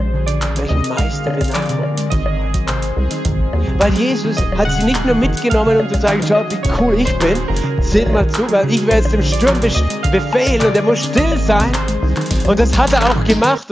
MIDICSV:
0, 0, Header, 1, 7, 480
1, 0, Start_track
1, 0, Tempo, 566038
1, 1796, Time_signature, 4, 2, 24, 8
1, 11512, End_track
2, 0, Start_track
2, 0, Title_t, "Synth keys"
2, 0, Program_c, 0, 88
2, 0, Note_on_c, 0, 72, 90
2, 223, Note_on_c, 0, 74, 94
2, 240, Note_off_c, 0, 72, 0
2, 583, Note_on_c, 0, 75, 102
2, 601, Note_off_c, 0, 74, 0
2, 823, Note_on_c, 0, 77, 111
2, 837, Note_off_c, 0, 75, 0
2, 1302, Note_on_c, 0, 74, 92
2, 1324, Note_off_c, 0, 77, 0
2, 1782, Note_on_c, 0, 75, 99
2, 1803, Note_off_c, 0, 74, 0
2, 2262, Note_on_c, 0, 72, 84
2, 2284, Note_off_c, 0, 75, 0
2, 3435, Note_off_c, 0, 72, 0
2, 3703, Note_on_c, 0, 75, 101
2, 3942, Note_on_c, 0, 78, 111
2, 3957, Note_off_c, 0, 75, 0
2, 4663, Note_on_c, 0, 77, 103
2, 4691, Note_off_c, 0, 78, 0
2, 5355, Note_off_c, 0, 77, 0
2, 5381, Note_on_c, 0, 75, 86
2, 5611, Note_off_c, 0, 75, 0
2, 5621, Note_on_c, 0, 73, 99
2, 5981, Note_on_c, 0, 72, 89
2, 6000, Note_off_c, 0, 73, 0
2, 6342, Note_on_c, 0, 70, 85
2, 6359, Note_off_c, 0, 72, 0
2, 7275, Note_off_c, 0, 70, 0
2, 7545, Note_on_c, 0, 72, 93
2, 7904, Note_on_c, 0, 74, 98
2, 7921, Note_off_c, 0, 72, 0
2, 8265, Note_on_c, 0, 75, 105
2, 8281, Note_off_c, 0, 74, 0
2, 8504, Note_on_c, 0, 77, 108
2, 8518, Note_off_c, 0, 75, 0
2, 8956, Note_off_c, 0, 77, 0
2, 8985, Note_on_c, 0, 74, 98
2, 9465, Note_on_c, 0, 75, 100
2, 9485, Note_off_c, 0, 74, 0
2, 9946, Note_on_c, 0, 72, 84
2, 9965, Note_off_c, 0, 75, 0
2, 11117, Note_off_c, 0, 72, 0
2, 11383, Note_on_c, 0, 70, 91
2, 11512, Note_off_c, 0, 70, 0
2, 11512, End_track
3, 0, Start_track
3, 0, Title_t, "Synth texture"
3, 0, Program_c, 1, 99
3, 0, Note_on_c, 1, 68, 79
3, 11387, Note_off_c, 1, 68, 0
3, 11397, Note_on_c, 1, 68, 78
3, 11512, Note_off_c, 1, 68, 0
3, 11512, End_track
4, 0, Start_track
4, 0, Title_t, "Ambient pad"
4, 0, Program_c, 2, 92
4, 0, Note_on_c, 2, 50, 83
4, 0, Note_on_c, 2, 60, 72
4, 0, Note_on_c, 2, 70, 91
4, 1777, Note_off_c, 2, 50, 0
4, 1777, Note_off_c, 2, 60, 0
4, 1777, Note_off_c, 2, 70, 0
4, 1795, Note_on_c, 2, 54, 84
4, 1795, Note_on_c, 2, 68, 88
4, 1796, Note_on_c, 2, 60, 76
4, 3696, Note_off_c, 2, 54, 0
4, 3697, Note_off_c, 2, 60, 0
4, 3697, Note_off_c, 2, 68, 0
4, 3716, Note_on_c, 2, 51, 80
4, 3716, Note_on_c, 2, 61, 75
4, 3716, Note_on_c, 2, 66, 94
4, 5617, Note_off_c, 2, 61, 0
4, 5638, Note_on_c, 2, 63, 70
4, 7522, Note_off_c, 2, 51, 0
4, 7522, Note_off_c, 2, 66, 0
4, 7538, Note_off_c, 2, 63, 0
4, 7557, Note_on_c, 2, 50, 80
4, 7557, Note_on_c, 2, 70, 94
4, 7558, Note_on_c, 2, 60, 72
4, 9457, Note_off_c, 2, 50, 0
4, 9457, Note_off_c, 2, 70, 0
4, 9476, Note_on_c, 2, 54, 79
4, 9476, Note_on_c, 2, 68, 90
4, 11363, Note_off_c, 2, 60, 0
4, 11377, Note_off_c, 2, 54, 0
4, 11377, Note_off_c, 2, 68, 0
4, 11394, Note_on_c, 2, 61, 70
4, 11394, Note_on_c, 2, 66, 86
4, 11395, Note_on_c, 2, 51, 82
4, 11512, Note_off_c, 2, 51, 0
4, 11512, Note_off_c, 2, 61, 0
4, 11512, Note_off_c, 2, 66, 0
4, 11512, End_track
5, 0, Start_track
5, 0, Title_t, "Synth arpeggio sound"
5, 0, Program_c, 3, 84
5, 116, Note_on_c, 3, 50, 75
5, 220, Note_off_c, 3, 50, 0
5, 235, Note_on_c, 3, 50, 101
5, 340, Note_off_c, 3, 50, 0
5, 476, Note_on_c, 3, 53, 77
5, 580, Note_off_c, 3, 53, 0
5, 595, Note_on_c, 3, 48, 106
5, 700, Note_off_c, 3, 48, 0
5, 836, Note_on_c, 3, 56, 77
5, 898, Note_off_c, 3, 56, 0
5, 956, Note_on_c, 3, 50, 76
5, 1060, Note_off_c, 3, 50, 0
5, 1076, Note_on_c, 3, 50, 102
5, 1180, Note_off_c, 3, 50, 0
5, 1315, Note_on_c, 3, 53, 87
5, 1420, Note_off_c, 3, 53, 0
5, 1436, Note_on_c, 3, 48, 94
5, 1540, Note_off_c, 3, 48, 0
5, 1675, Note_on_c, 3, 56, 77
5, 1738, Note_off_c, 3, 56, 0
5, 1796, Note_on_c, 3, 51, 82
5, 1900, Note_off_c, 3, 51, 0
5, 1915, Note_on_c, 3, 51, 99
5, 2020, Note_off_c, 3, 51, 0
5, 2155, Note_on_c, 3, 54, 74
5, 2259, Note_off_c, 3, 54, 0
5, 2275, Note_on_c, 3, 48, 97
5, 2380, Note_off_c, 3, 48, 0
5, 2515, Note_on_c, 3, 56, 75
5, 2578, Note_off_c, 3, 56, 0
5, 2636, Note_on_c, 3, 51, 77
5, 2740, Note_off_c, 3, 51, 0
5, 2755, Note_on_c, 3, 51, 100
5, 2859, Note_off_c, 3, 51, 0
5, 2995, Note_on_c, 3, 54, 74
5, 3099, Note_off_c, 3, 54, 0
5, 3115, Note_on_c, 3, 48, 97
5, 3220, Note_off_c, 3, 48, 0
5, 3356, Note_on_c, 3, 56, 71
5, 3418, Note_off_c, 3, 56, 0
5, 3477, Note_on_c, 3, 51, 80
5, 3580, Note_off_c, 3, 51, 0
5, 3597, Note_on_c, 3, 51, 102
5, 3700, Note_off_c, 3, 51, 0
5, 3836, Note_on_c, 3, 54, 76
5, 3940, Note_off_c, 3, 54, 0
5, 3957, Note_on_c, 3, 49, 102
5, 4060, Note_off_c, 3, 49, 0
5, 4196, Note_on_c, 3, 56, 80
5, 4258, Note_off_c, 3, 56, 0
5, 4316, Note_on_c, 3, 51, 76
5, 4420, Note_off_c, 3, 51, 0
5, 4436, Note_on_c, 3, 51, 107
5, 4540, Note_off_c, 3, 51, 0
5, 4677, Note_on_c, 3, 54, 78
5, 4780, Note_off_c, 3, 54, 0
5, 4796, Note_on_c, 3, 49, 100
5, 4900, Note_off_c, 3, 49, 0
5, 5036, Note_on_c, 3, 56, 72
5, 5098, Note_off_c, 3, 56, 0
5, 5155, Note_on_c, 3, 51, 81
5, 5260, Note_off_c, 3, 51, 0
5, 5275, Note_on_c, 3, 51, 95
5, 5380, Note_off_c, 3, 51, 0
5, 5516, Note_on_c, 3, 54, 81
5, 5620, Note_off_c, 3, 54, 0
5, 5636, Note_on_c, 3, 49, 100
5, 5740, Note_off_c, 3, 49, 0
5, 5876, Note_on_c, 3, 56, 74
5, 5938, Note_off_c, 3, 56, 0
5, 5996, Note_on_c, 3, 51, 74
5, 6100, Note_off_c, 3, 51, 0
5, 6116, Note_on_c, 3, 51, 99
5, 6220, Note_off_c, 3, 51, 0
5, 6356, Note_on_c, 3, 54, 80
5, 6460, Note_off_c, 3, 54, 0
5, 6475, Note_on_c, 3, 49, 105
5, 6580, Note_off_c, 3, 49, 0
5, 6716, Note_on_c, 3, 56, 73
5, 6778, Note_off_c, 3, 56, 0
5, 6836, Note_on_c, 3, 51, 73
5, 6940, Note_off_c, 3, 51, 0
5, 6956, Note_on_c, 3, 51, 96
5, 7060, Note_off_c, 3, 51, 0
5, 7196, Note_on_c, 3, 54, 70
5, 7300, Note_off_c, 3, 54, 0
5, 7316, Note_on_c, 3, 49, 104
5, 7420, Note_off_c, 3, 49, 0
5, 7556, Note_on_c, 3, 56, 82
5, 7618, Note_off_c, 3, 56, 0
5, 7676, Note_on_c, 3, 50, 75
5, 7780, Note_off_c, 3, 50, 0
5, 7796, Note_on_c, 3, 50, 98
5, 7900, Note_off_c, 3, 50, 0
5, 8037, Note_on_c, 3, 53, 86
5, 8140, Note_off_c, 3, 53, 0
5, 8156, Note_on_c, 3, 48, 102
5, 8260, Note_off_c, 3, 48, 0
5, 8397, Note_on_c, 3, 56, 79
5, 8459, Note_off_c, 3, 56, 0
5, 8517, Note_on_c, 3, 50, 78
5, 8621, Note_off_c, 3, 50, 0
5, 8637, Note_on_c, 3, 50, 99
5, 8740, Note_off_c, 3, 50, 0
5, 8877, Note_on_c, 3, 53, 75
5, 8980, Note_off_c, 3, 53, 0
5, 8997, Note_on_c, 3, 48, 102
5, 9100, Note_off_c, 3, 48, 0
5, 9237, Note_on_c, 3, 56, 81
5, 9299, Note_off_c, 3, 56, 0
5, 9358, Note_on_c, 3, 50, 81
5, 9461, Note_off_c, 3, 50, 0
5, 9477, Note_on_c, 3, 51, 101
5, 9580, Note_off_c, 3, 51, 0
5, 9716, Note_on_c, 3, 54, 76
5, 9820, Note_off_c, 3, 54, 0
5, 9837, Note_on_c, 3, 48, 102
5, 9940, Note_off_c, 3, 48, 0
5, 10077, Note_on_c, 3, 56, 78
5, 10139, Note_off_c, 3, 56, 0
5, 10197, Note_on_c, 3, 51, 78
5, 10300, Note_off_c, 3, 51, 0
5, 10316, Note_on_c, 3, 51, 101
5, 10420, Note_off_c, 3, 51, 0
5, 10556, Note_on_c, 3, 54, 75
5, 10660, Note_off_c, 3, 54, 0
5, 10676, Note_on_c, 3, 56, 105
5, 10738, Note_off_c, 3, 56, 0
5, 10915, Note_on_c, 3, 54, 80
5, 11019, Note_off_c, 3, 54, 0
5, 11036, Note_on_c, 3, 51, 72
5, 11140, Note_off_c, 3, 51, 0
5, 11155, Note_on_c, 3, 51, 79
5, 11259, Note_off_c, 3, 51, 0
5, 11276, Note_on_c, 3, 63, 102
5, 11338, Note_off_c, 3, 63, 0
5, 11395, Note_on_c, 3, 51, 94
5, 11500, Note_off_c, 3, 51, 0
5, 11512, End_track
6, 0, Start_track
6, 0, Title_t, "Acid bass"
6, 0, Program_c, 4, 38
6, 0, Note_on_c, 4, 34, 104
6, 559, Note_off_c, 4, 34, 0
6, 596, Note_on_c, 4, 38, 92
6, 693, Note_off_c, 4, 38, 0
6, 1795, Note_on_c, 4, 32, 102
6, 2479, Note_off_c, 4, 32, 0
6, 2515, Note_on_c, 4, 36, 87
6, 2613, Note_off_c, 4, 36, 0
6, 2755, Note_on_c, 4, 32, 88
6, 2950, Note_off_c, 4, 32, 0
6, 2995, Note_on_c, 4, 39, 88
6, 3092, Note_off_c, 4, 39, 0
6, 3716, Note_on_c, 4, 27, 104
6, 4399, Note_off_c, 4, 27, 0
6, 4434, Note_on_c, 4, 30, 89
6, 4532, Note_off_c, 4, 30, 0
6, 5635, Note_on_c, 4, 27, 104
6, 6319, Note_off_c, 4, 27, 0
6, 6355, Note_on_c, 4, 30, 87
6, 6453, Note_off_c, 4, 30, 0
6, 6595, Note_on_c, 4, 27, 91
6, 6790, Note_off_c, 4, 27, 0
6, 6835, Note_on_c, 4, 34, 89
6, 6933, Note_off_c, 4, 34, 0
6, 7556, Note_on_c, 4, 34, 101
6, 8240, Note_off_c, 4, 34, 0
6, 8276, Note_on_c, 4, 38, 89
6, 8373, Note_off_c, 4, 38, 0
6, 9476, Note_on_c, 4, 32, 108
6, 10159, Note_off_c, 4, 32, 0
6, 10197, Note_on_c, 4, 36, 92
6, 10293, Note_off_c, 4, 36, 0
6, 10436, Note_on_c, 4, 32, 89
6, 10630, Note_off_c, 4, 32, 0
6, 10676, Note_on_c, 4, 36, 97
6, 10796, Note_on_c, 4, 32, 88
6, 10809, Note_off_c, 4, 36, 0
6, 11360, Note_off_c, 4, 32, 0
6, 11512, End_track
7, 0, Start_track
7, 0, Title_t, "Drums"
7, 234, Note_on_c, 9, 42, 51
7, 319, Note_off_c, 9, 42, 0
7, 354, Note_on_c, 9, 39, 114
7, 354, Note_on_c, 9, 42, 65
7, 439, Note_off_c, 9, 39, 0
7, 439, Note_off_c, 9, 42, 0
7, 474, Note_on_c, 9, 42, 38
7, 559, Note_off_c, 9, 42, 0
7, 714, Note_on_c, 9, 42, 53
7, 799, Note_off_c, 9, 42, 0
7, 834, Note_on_c, 9, 42, 66
7, 835, Note_on_c, 9, 36, 126
7, 919, Note_off_c, 9, 42, 0
7, 920, Note_off_c, 9, 36, 0
7, 1074, Note_on_c, 9, 60, 71
7, 1104, Note_off_c, 9, 60, 0
7, 1104, Note_on_c, 9, 60, 61
7, 1134, Note_off_c, 9, 60, 0
7, 1134, Note_on_c, 9, 60, 48
7, 1164, Note_off_c, 9, 60, 0
7, 1164, Note_on_c, 9, 60, 39
7, 1194, Note_off_c, 9, 60, 0
7, 1194, Note_on_c, 9, 42, 48
7, 1194, Note_on_c, 9, 60, 74
7, 1195, Note_on_c, 9, 36, 110
7, 1224, Note_off_c, 9, 42, 0
7, 1224, Note_on_c, 9, 42, 43
7, 1255, Note_off_c, 9, 42, 0
7, 1255, Note_on_c, 9, 42, 34
7, 1279, Note_off_c, 9, 60, 0
7, 1280, Note_off_c, 9, 36, 0
7, 1284, Note_off_c, 9, 42, 0
7, 1284, Note_on_c, 9, 42, 28
7, 1315, Note_off_c, 9, 42, 0
7, 1315, Note_on_c, 9, 39, 126
7, 1315, Note_on_c, 9, 42, 67
7, 1375, Note_off_c, 9, 42, 0
7, 1375, Note_on_c, 9, 42, 16
7, 1400, Note_off_c, 9, 39, 0
7, 1405, Note_off_c, 9, 42, 0
7, 1405, Note_on_c, 9, 42, 13
7, 1435, Note_off_c, 9, 42, 0
7, 1435, Note_on_c, 9, 42, 36
7, 1519, Note_off_c, 9, 42, 0
7, 1555, Note_on_c, 9, 60, 48
7, 1639, Note_off_c, 9, 60, 0
7, 1675, Note_on_c, 9, 42, 52
7, 1759, Note_off_c, 9, 42, 0
7, 1794, Note_on_c, 9, 42, 64
7, 1795, Note_on_c, 9, 36, 109
7, 1879, Note_off_c, 9, 42, 0
7, 1880, Note_off_c, 9, 36, 0
7, 1914, Note_on_c, 9, 60, 74
7, 1999, Note_off_c, 9, 60, 0
7, 2155, Note_on_c, 9, 36, 82
7, 2155, Note_on_c, 9, 42, 49
7, 2240, Note_off_c, 9, 36, 0
7, 2240, Note_off_c, 9, 42, 0
7, 2274, Note_on_c, 9, 39, 121
7, 2274, Note_on_c, 9, 42, 63
7, 2359, Note_off_c, 9, 39, 0
7, 2359, Note_off_c, 9, 42, 0
7, 2395, Note_on_c, 9, 42, 37
7, 2480, Note_off_c, 9, 42, 0
7, 2635, Note_on_c, 9, 42, 51
7, 2720, Note_off_c, 9, 42, 0
7, 2755, Note_on_c, 9, 36, 113
7, 2755, Note_on_c, 9, 42, 63
7, 2785, Note_off_c, 9, 36, 0
7, 2785, Note_on_c, 9, 36, 91
7, 2816, Note_off_c, 9, 36, 0
7, 2816, Note_on_c, 9, 36, 80
7, 2840, Note_off_c, 9, 42, 0
7, 2845, Note_off_c, 9, 36, 0
7, 2845, Note_on_c, 9, 36, 62
7, 2875, Note_off_c, 9, 36, 0
7, 2875, Note_on_c, 9, 36, 81
7, 2960, Note_off_c, 9, 36, 0
7, 2995, Note_on_c, 9, 60, 50
7, 3080, Note_off_c, 9, 60, 0
7, 3115, Note_on_c, 9, 36, 51
7, 3175, Note_off_c, 9, 36, 0
7, 3175, Note_on_c, 9, 36, 63
7, 3235, Note_off_c, 9, 36, 0
7, 3235, Note_on_c, 9, 36, 88
7, 3235, Note_on_c, 9, 39, 126
7, 3235, Note_on_c, 9, 42, 62
7, 3295, Note_off_c, 9, 36, 0
7, 3295, Note_on_c, 9, 36, 99
7, 3319, Note_off_c, 9, 39, 0
7, 3319, Note_off_c, 9, 42, 0
7, 3356, Note_on_c, 9, 42, 35
7, 3380, Note_off_c, 9, 36, 0
7, 3440, Note_off_c, 9, 42, 0
7, 3716, Note_on_c, 9, 36, 104
7, 3716, Note_on_c, 9, 42, 63
7, 3716, Note_on_c, 9, 60, 35
7, 3800, Note_off_c, 9, 36, 0
7, 3800, Note_off_c, 9, 42, 0
7, 3800, Note_off_c, 9, 60, 0
7, 3835, Note_on_c, 9, 60, 72
7, 3920, Note_off_c, 9, 60, 0
7, 4076, Note_on_c, 9, 42, 48
7, 4160, Note_off_c, 9, 42, 0
7, 4195, Note_on_c, 9, 39, 118
7, 4195, Note_on_c, 9, 42, 61
7, 4280, Note_off_c, 9, 39, 0
7, 4280, Note_off_c, 9, 42, 0
7, 4555, Note_on_c, 9, 42, 49
7, 4640, Note_off_c, 9, 42, 0
7, 4675, Note_on_c, 9, 42, 62
7, 4676, Note_on_c, 9, 36, 121
7, 4760, Note_off_c, 9, 36, 0
7, 4760, Note_off_c, 9, 42, 0
7, 4915, Note_on_c, 9, 60, 76
7, 5000, Note_off_c, 9, 60, 0
7, 5035, Note_on_c, 9, 42, 51
7, 5035, Note_on_c, 9, 60, 75
7, 5036, Note_on_c, 9, 36, 107
7, 5120, Note_off_c, 9, 36, 0
7, 5120, Note_off_c, 9, 42, 0
7, 5120, Note_off_c, 9, 60, 0
7, 5155, Note_on_c, 9, 39, 113
7, 5155, Note_on_c, 9, 42, 62
7, 5240, Note_off_c, 9, 39, 0
7, 5240, Note_off_c, 9, 42, 0
7, 5276, Note_on_c, 9, 42, 35
7, 5360, Note_off_c, 9, 42, 0
7, 5395, Note_on_c, 9, 60, 48
7, 5480, Note_off_c, 9, 60, 0
7, 5515, Note_on_c, 9, 42, 47
7, 5600, Note_off_c, 9, 42, 0
7, 5635, Note_on_c, 9, 36, 101
7, 5635, Note_on_c, 9, 42, 66
7, 5720, Note_off_c, 9, 36, 0
7, 5720, Note_off_c, 9, 42, 0
7, 5755, Note_on_c, 9, 60, 78
7, 5839, Note_off_c, 9, 60, 0
7, 5995, Note_on_c, 9, 36, 79
7, 5995, Note_on_c, 9, 42, 49
7, 6080, Note_off_c, 9, 36, 0
7, 6080, Note_off_c, 9, 42, 0
7, 6115, Note_on_c, 9, 39, 114
7, 6115, Note_on_c, 9, 42, 61
7, 6200, Note_off_c, 9, 39, 0
7, 6200, Note_off_c, 9, 42, 0
7, 6236, Note_on_c, 9, 42, 36
7, 6320, Note_off_c, 9, 42, 0
7, 6415, Note_on_c, 9, 42, 47
7, 6499, Note_off_c, 9, 42, 0
7, 6596, Note_on_c, 9, 36, 114
7, 6681, Note_off_c, 9, 36, 0
7, 6715, Note_on_c, 9, 60, 23
7, 6716, Note_on_c, 9, 36, 75
7, 6745, Note_off_c, 9, 60, 0
7, 6745, Note_on_c, 9, 60, 27
7, 6775, Note_off_c, 9, 60, 0
7, 6775, Note_on_c, 9, 60, 29
7, 6801, Note_off_c, 9, 36, 0
7, 6806, Note_off_c, 9, 60, 0
7, 6806, Note_on_c, 9, 60, 33
7, 6836, Note_off_c, 9, 60, 0
7, 6836, Note_on_c, 9, 60, 38
7, 6865, Note_off_c, 9, 60, 0
7, 6865, Note_on_c, 9, 60, 40
7, 6896, Note_off_c, 9, 60, 0
7, 6896, Note_on_c, 9, 60, 46
7, 6926, Note_off_c, 9, 60, 0
7, 6926, Note_on_c, 9, 60, 46
7, 6956, Note_on_c, 9, 36, 105
7, 7011, Note_off_c, 9, 60, 0
7, 7041, Note_off_c, 9, 36, 0
7, 7076, Note_on_c, 9, 39, 120
7, 7076, Note_on_c, 9, 42, 62
7, 7161, Note_off_c, 9, 39, 0
7, 7161, Note_off_c, 9, 42, 0
7, 7196, Note_on_c, 9, 42, 33
7, 7281, Note_off_c, 9, 42, 0
7, 7436, Note_on_c, 9, 42, 49
7, 7521, Note_off_c, 9, 42, 0
7, 7556, Note_on_c, 9, 36, 97
7, 7556, Note_on_c, 9, 42, 67
7, 7556, Note_on_c, 9, 60, 40
7, 7641, Note_off_c, 9, 36, 0
7, 7641, Note_off_c, 9, 42, 0
7, 7641, Note_off_c, 9, 60, 0
7, 7676, Note_on_c, 9, 60, 80
7, 7761, Note_off_c, 9, 60, 0
7, 7916, Note_on_c, 9, 42, 49
7, 7976, Note_off_c, 9, 42, 0
7, 7976, Note_on_c, 9, 42, 40
7, 8037, Note_off_c, 9, 42, 0
7, 8037, Note_on_c, 9, 39, 108
7, 8037, Note_on_c, 9, 42, 63
7, 8097, Note_off_c, 9, 42, 0
7, 8097, Note_on_c, 9, 42, 27
7, 8121, Note_off_c, 9, 39, 0
7, 8156, Note_off_c, 9, 42, 0
7, 8156, Note_on_c, 9, 42, 34
7, 8241, Note_off_c, 9, 42, 0
7, 8397, Note_on_c, 9, 42, 49
7, 8482, Note_off_c, 9, 42, 0
7, 8516, Note_on_c, 9, 36, 112
7, 8516, Note_on_c, 9, 42, 66
7, 8601, Note_off_c, 9, 36, 0
7, 8601, Note_off_c, 9, 42, 0
7, 8756, Note_on_c, 9, 60, 82
7, 8841, Note_off_c, 9, 60, 0
7, 8876, Note_on_c, 9, 36, 109
7, 8877, Note_on_c, 9, 42, 52
7, 8877, Note_on_c, 9, 60, 81
7, 8961, Note_off_c, 9, 36, 0
7, 8961, Note_off_c, 9, 42, 0
7, 8961, Note_off_c, 9, 60, 0
7, 8996, Note_on_c, 9, 39, 114
7, 8996, Note_on_c, 9, 42, 64
7, 9081, Note_off_c, 9, 39, 0
7, 9081, Note_off_c, 9, 42, 0
7, 9117, Note_on_c, 9, 42, 36
7, 9201, Note_off_c, 9, 42, 0
7, 9236, Note_on_c, 9, 60, 52
7, 9321, Note_off_c, 9, 60, 0
7, 9356, Note_on_c, 9, 42, 51
7, 9440, Note_off_c, 9, 42, 0
7, 9476, Note_on_c, 9, 36, 94
7, 9476, Note_on_c, 9, 42, 69
7, 9476, Note_on_c, 9, 60, 41
7, 9561, Note_off_c, 9, 36, 0
7, 9561, Note_off_c, 9, 42, 0
7, 9561, Note_off_c, 9, 60, 0
7, 9596, Note_on_c, 9, 60, 81
7, 9681, Note_off_c, 9, 60, 0
7, 9836, Note_on_c, 9, 36, 76
7, 9836, Note_on_c, 9, 42, 52
7, 9921, Note_off_c, 9, 36, 0
7, 9921, Note_off_c, 9, 42, 0
7, 9957, Note_on_c, 9, 39, 112
7, 9957, Note_on_c, 9, 42, 67
7, 10042, Note_off_c, 9, 39, 0
7, 10042, Note_off_c, 9, 42, 0
7, 10076, Note_on_c, 9, 42, 38
7, 10161, Note_off_c, 9, 42, 0
7, 10316, Note_on_c, 9, 39, 58
7, 10316, Note_on_c, 9, 42, 22
7, 10356, Note_off_c, 9, 42, 0
7, 10356, Note_on_c, 9, 42, 27
7, 10396, Note_off_c, 9, 42, 0
7, 10396, Note_on_c, 9, 42, 31
7, 10401, Note_off_c, 9, 39, 0
7, 10436, Note_off_c, 9, 42, 0
7, 10436, Note_on_c, 9, 36, 113
7, 10436, Note_on_c, 9, 38, 61
7, 10436, Note_on_c, 9, 42, 65
7, 10476, Note_off_c, 9, 42, 0
7, 10476, Note_on_c, 9, 42, 42
7, 10516, Note_off_c, 9, 42, 0
7, 10516, Note_on_c, 9, 42, 45
7, 10521, Note_off_c, 9, 36, 0
7, 10521, Note_off_c, 9, 38, 0
7, 10556, Note_off_c, 9, 42, 0
7, 10556, Note_on_c, 9, 36, 74
7, 10556, Note_on_c, 9, 42, 37
7, 10556, Note_on_c, 9, 48, 58
7, 10556, Note_on_c, 9, 60, 56
7, 10641, Note_off_c, 9, 36, 0
7, 10641, Note_off_c, 9, 42, 0
7, 10641, Note_off_c, 9, 48, 0
7, 10641, Note_off_c, 9, 60, 0
7, 10796, Note_on_c, 9, 36, 108
7, 10796, Note_on_c, 9, 38, 68
7, 10796, Note_on_c, 9, 42, 53
7, 10881, Note_off_c, 9, 36, 0
7, 10881, Note_off_c, 9, 38, 0
7, 10881, Note_off_c, 9, 42, 0
7, 10916, Note_on_c, 9, 39, 54
7, 10916, Note_on_c, 9, 42, 68
7, 10956, Note_off_c, 9, 39, 0
7, 10956, Note_on_c, 9, 39, 64
7, 10996, Note_off_c, 9, 39, 0
7, 10996, Note_on_c, 9, 39, 69
7, 11001, Note_off_c, 9, 42, 0
7, 11036, Note_off_c, 9, 39, 0
7, 11036, Note_on_c, 9, 39, 83
7, 11036, Note_on_c, 9, 42, 36
7, 11036, Note_on_c, 9, 60, 40
7, 11075, Note_off_c, 9, 39, 0
7, 11075, Note_on_c, 9, 39, 93
7, 11115, Note_off_c, 9, 39, 0
7, 11115, Note_on_c, 9, 39, 101
7, 11121, Note_off_c, 9, 42, 0
7, 11121, Note_off_c, 9, 60, 0
7, 11156, Note_on_c, 9, 45, 94
7, 11200, Note_off_c, 9, 39, 0
7, 11241, Note_off_c, 9, 45, 0
7, 11276, Note_on_c, 9, 38, 87
7, 11276, Note_on_c, 9, 42, 55
7, 11361, Note_off_c, 9, 38, 0
7, 11361, Note_off_c, 9, 42, 0
7, 11396, Note_on_c, 9, 42, 66
7, 11481, Note_off_c, 9, 42, 0
7, 11512, End_track
0, 0, End_of_file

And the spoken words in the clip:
welchen Meister wir nachfolgen dürfen, oder? Weil Jesus hat sie nicht nur mitgenommen, um zu zeigen, schaut, wie cool ich bin. Seht mal zu, weil ich werde jetzt dem Sturm befehlen und er muss still sein. Und das hat er auch gemacht.